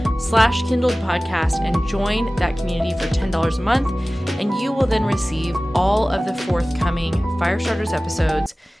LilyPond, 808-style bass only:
\new Staff \with { instrumentName = "808-style bass" } { \clef bass \time 4/4 \key e \dorian \tempo 4 = 142 e,,8 e,16 e,2~ e,8 g,,8. | e,,4. e,,4 e,16. e,,16. e,,8 e,16 | b,,8. b,,4 fis,8 r4 b,,8 b,16 | b,,4. b,,4 r8. b,,8. |
e,,8 e,16 e,2~ e,8 g,,8. | }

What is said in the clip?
slash kindled podcast and join that community for $10 a month and you will then receive all of the forthcoming firestarters episodes